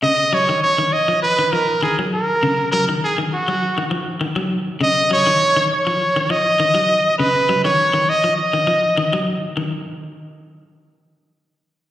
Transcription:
<<
  \new Staff \with { instrumentName = "Trumpet" } { \time 4/4 \key ees \minor \tempo 4 = 101 ees''8 des''8 des''8 ees''8 ces''8 bes'8 aes'8 bes'8~ | bes'8 bes'8 aes'8 ges'4 r4. | ees''8 des''4 des''4 ees''4. | ces''8. des''8. ees''8 ees''4. r8 |
r1 | }
  \new Staff \with { instrumentName = "Clean electric guitar" } { \clef bass \time 4/4 \key ees \minor des8 ges16 ees8 ees8 f8 ees16 f8 ees16 ges8 r16 | des8 ges16 ees8 ees8 ges8 ees16 f8 ees16 ges8 r16 | des8 ges16 ees8 ees8 f8 ees16 f8 ees16 ges8 r16 | des8 ges16 ees8 ees8 f8 ees16 f8 ees16 ges8 r16 |
ees8 r2. r8 | }
>>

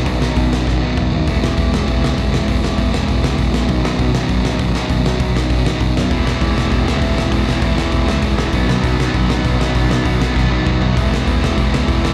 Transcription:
<<
  \new Staff \with { instrumentName = "Distorted electric guitar" } { \clef bass \time 4/4 \key e \major \tempo 4 = 198 <b, dis fis b dis'>8 <b, dis fis b dis'>8 <b, dis fis b dis'>8 <b, dis fis b dis'>8 <b, dis fis b dis'>8 <b, dis fis b dis'>8 <b, dis fis b dis'>8 <b, dis fis b dis'>8 | <e gis b e'>8 <e gis b e'>8 <e gis b e'>8 <e gis b e'>8 <e gis b e'>8 <e gis b e'>8 <e gis b e'>8 <e gis b e'>8 | <e gis b e'>8 <e gis b e'>8 <e gis b e'>8 <e gis b e'>8 <e gis b e'>8 <e gis b e'>8 <e gis b e'>8 <e gis b e'>8 | <b, dis fis b dis'>8 <b, dis fis b dis'>8 <b, dis fis b dis'>8 <b, dis fis b dis'>8 <b, dis fis b dis'>8 <b, dis fis b dis'>8 <b, dis fis b dis'>8 <b, dis fis b dis'>8 |
<b, dis fis b dis'>8 <b, dis fis b dis'>8 <b, dis fis b dis'>8 <b, dis fis b dis'>8 <b, dis fis b dis'>8 <b, dis fis b dis'>8 <b, dis fis b dis'>8 <b, dis fis b dis'>8 | <e gis b e'>8 <e gis b e'>8 <e gis b e'>8 <e gis b e'>8 <e gis b e'>8 <e gis b e'>8 <e gis b e'>8 <e gis b e'>8 | <e gis b e'>8 <e gis b e'>8 <e gis b e'>8 <e gis b e'>8 <e gis b e'>8 <e gis b e'>8 <e gis b e'>8 <e gis b e'>8 | <b, dis fis b dis'>8 <b, dis fis b dis'>8 <b, dis fis b dis'>8 <b, dis fis b dis'>8 <b, dis fis b dis'>8 <b, dis fis b dis'>8 <b, dis fis b dis'>8 <b, dis fis b dis'>8 |
<b, dis fis b dis'>8 <b, dis fis b dis'>8 <b, dis fis b dis'>8 <b, dis fis b dis'>8 <b, dis fis b dis'>8 <b, dis fis b dis'>8 <b, dis fis b dis'>8 <b, dis fis b dis'>8 | <e gis b e'>8 <e gis b e'>8 <e gis b e'>8 <e gis b e'>8 <e gis b e'>8 <e gis b e'>8 <e gis b e'>8 <e gis b e'>8 | }
  \new Staff \with { instrumentName = "Distorted electric guitar" } { \clef bass \time 4/4 \key e \major r1 | r1 | r1 | r1 |
r1 | <e, b, e>8 <e, b, e>8 <e, b, e>8 <e, b, e>8 <e, b, e>8 <e, b, e>8 <e, b, e>8 <e, b, e>8 | <e, b, e>8 <e, b, e>8 <e, b, e>8 <e, b, e>8 <e, b, e>8 <e, b, e>8 <e, b, e>8 <e, b, e>8 | <b, fis b>8 <b, fis b>8 <b, fis b>8 <b, fis b>8 <b, fis b>8 <b, fis b>8 <b, fis b>8 <b, fis b>8 |
<b, fis b>8 <b, fis b>8 <b, fis b>8 <b, fis b>8 <b, fis b>8 <b, fis b>8 <b, fis b>8 <b, fis b>8 | <e, b, e>8 <e, b, e>8 <e, b, e>8 <e, b, e>8 <e, b, e>8 <e, b, e>8 <e, b, e>8 <e, b, e>8 | }
  \new Staff \with { instrumentName = "Picked electric bass" } { \clef bass \time 4/4 \key e \major b,,8 b,,8 b,8 b,,8 b,,8 a,,8 b,,8 dis,8 | e,,8 e,,8 e,8 e,,8 e,,8 cis,8 e,,8 e,,8 | e,,8 e,,8 e,8 e,,8 e,,8 cis,8 e,,8 ais,,8 | b,,8 b,,8 b,8 b,,8 b,,8 a,,8 b,,8 b,,8 |
b,,8 b,,8 b,8 b,,8 b,,8 a,,8 b,,8 fis,8 | e,,8 e,,8 e,8 e,,8 e,,8 cis,8 e,,8 e,,8 | e,,8 e,,8 e,8 e,,8 e,,8 cis,8 e,,8 e,,8 | b,,8 b,,8 b,8 b,,8 b,,8 a,,8 b,,8 b,,8 |
b,,8 b,,8 b,8 b,,8 b,,8 a,,8 b,,8 b,,8 | e,,8 e,,8 e,8 e,,8 e,,8 cis,8 e,,8 e,,8 | }
  \new DrumStaff \with { instrumentName = "Drums" } \drummode { \time 4/4 <hho bd>8 sn8 <hho bd>8 sn8 <bd sn>4 <bd toml>8 tomfh8 | <hho bd>8 sn8 <hho bd>8 sn8 <hho bd>8 sn8 <hho bd>8 sn8 | <hho bd>8 sn8 <hho bd>8 sn8 <hho bd>8 sn8 <hho bd>8 sn8 | <hho bd>8 sn8 <hho bd>8 sn8 <hho bd>8 sn8 <hho bd>8 sn8 |
<hho bd>8 sn8 <hho bd>8 sn8 <hho bd>8 sn8 <hho bd>8 sn8 | <hho bd>8 sn8 <hho bd>8 sn8 <hho bd>8 sn8 <hho bd>8 sn8 | <hho bd>8 sn8 <hho bd>8 sn8 <hho bd>8 sn8 <hho bd>8 sn8 | <hho bd>8 sn8 <hho bd>8 sn8 <hho bd>8 sn8 <hho bd>8 sn8 |
<hho bd>8 sn8 <hho bd>8 sn8 <bd sn>4 <bd toml>8 tomfh8 | <hho bd>8 sn8 <hho bd>8 sn8 <hho bd>8 sn8 <hho bd>8 sn8 | }
>>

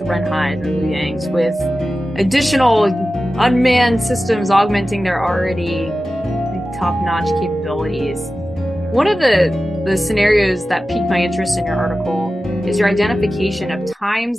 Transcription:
<<
  \new Staff \with { instrumentName = "Vibraphone" } { \time 4/4 \key bes \minor \tempo 4 = 155 << { ees''8 des''8 c''8 bes'8 c''8 des''8 ees''8 ees''8~ | ees''8 r4. ees''8 f''4 f''8 | r2 f''8 fis''4 fis''8 | r4 des''8 ces''8 c''8 des''8 ees''8 e''8 |
f''8 ges''8 aes''8 aes''4. r4 | r1 | r1 | r1 |
r1 | } \\ { r1 | r1 | r1 | r1 |
r2 r8 bes'4 aes'8 | bes'4 des''4 des''4. r8 | d''4 cis''8 b'4 b'4 cis''8 | f''4 f''4 ees''4 r8 des''8 |
c''8 aes'2 c''4 bes'8 | } >> }
  \new Staff \with { instrumentName = "Nylon-string guitar" } { \time 4/4 \key bes \minor << { <ges c' ees'>8 <ges c' ees'>4 <ges c' ees'>4. <ges c' ees'>8 r8 | <f c' ees'>8 <f c' ees'>4. <f c' ees'>8 r8 <f c' ees'>4 | <ges bes ees'>8 <ges bes ees'>4 <ees a des'>4. <dis a cis'>4 | <ees aes des'>4. <ees aes des'>4 <ees aes des'>4 <ees aes des'>8 |
<ees aes des'>4. <ees aes des'>4 <ees aes des'>4. | <ees aes des'>8 <ees aes des'>4. <ees aes des'>4 <ees aes des'>8 r8 | <d' gis' cis''>8 <d' gis' cis''>4 <d' gis' cis''>4. <d' gis' cis''>4 | <ges des' f'>8 <ges des' f'>4. <ges des' f'>4 <ges des' f'>4 |
<ges c' ees'>8 <ges c' ees'>4 <ges c' ees'>4. <ges c' ees'>8 r8 | } \\ { aes,2 ees2 | des2 aes,2 | c2 b,2 | bes,2 f,2 |
bes,2 f,2 | bes,2 f,2 | e2 b,2 | ees2 bes,2 |
aes,2 ees2 | } >> }
  \new Staff \with { instrumentName = "Fretless electric bass" } { \clef bass \time 4/4 \key bes \minor aes,,4. ees,8 ees,8 ees,8 r4 | des,4. aes,,8 aes,,8 aes,,8 r4 | c,4. ges,8 b,,8 fis,8 r4 | bes,,4. f,8 f,8 f,8 r4 |
bes,,4. f,8 f,8 f,8 r4 | bes,,4. f,8 f,8 f,8 r4 | e,4. b,,8 b,,8 b,,8 r4 | ees,4. bes,,8 bes,,8 bes,,8 r4 |
aes,,4. ees,8 ees,8 ees,8 r4 | }
>>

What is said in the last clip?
Renhais and Luyang's with additional unmanned systems augmenting their already top notch capabilities. One of the, the scenarios that piqued my interest in your article is your identification of times